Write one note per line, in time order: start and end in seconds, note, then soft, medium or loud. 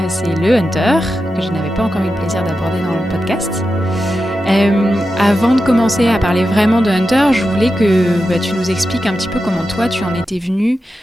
0.00 10.24 F#2 medium
0.00 10.24 F#3 medium
0.00 10.24 A3 medium
0.00 8.14 E4 medium
0.00 10.24 B4 medium
0.00 10.24 C#5 medium
0.00 10.24 E5 medium
0.00 0.61 F#5 medium
0.00 0.31 B5 medium
7.84 10.24 F#4 medium